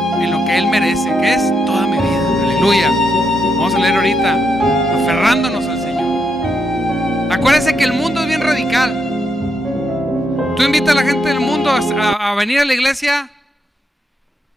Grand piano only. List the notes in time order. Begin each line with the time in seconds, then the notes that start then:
Already playing: F2 G#3 C4 F4 C5
0.12 G#3 C4 F4 F5
0.47 G#3 C4 F4
0.77 G#3 C4 F4
1.08 G#3 C4 D#4 F4 D#5
1.39 G#3 C4 F4
1.69 G#3 C4 F4
1.97 A#1 C#4 C#5
2.28 G3 A#3 C#4
2.57 G3 A#3 C#4
2.86 G3 A#3 C#4
3.14 G3 A#3 C#4
3.44 G3 A#3 C#4
3.73 G3 A#3 C#4
4.03 G3 A#3 C#4
4.33 G3 A#3 C#4
4.60 G#1 G#4 G#5
4.91 F3 C4
5.21 F3 C4
5.52 F3 C4
5.83 F3 C4
5.96 F4 F5
6.13 F3 C4
6.42 A#1 D#4 D#5
6.75 F3 A#3
6.89 C#4 C#5
7.07 F3 A#3
7.38 C2 C#4 C#5
7.75 F3 G#3
8.09 F3 G#3
8.40 F3 G#3 C4 C5
8.76 F3 G#3
9.09 F3 G#3
9.42 C2
9.65 C#4 C#5
9.75 E3 G3 C4
9.89 E4 E5
10.07 E3 G3 C4
10.14 C#4 C#5
10.39 F2 C4 C5
10.73 F3 G#3 C4
11.08 F3 G#3 C4
11.42 F3 G#3 C4 F4 F5
11.77 F3 G#3 C4
12.09 F3 G#3 C4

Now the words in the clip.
en lo que Él merece, que es toda mi vida. Aleluya. Vamos a leer ahorita, aferrándonos al Señor. Acuérdense que el mundo es bien radical. Tú invitas a la gente del mundo a, venir a la iglesia.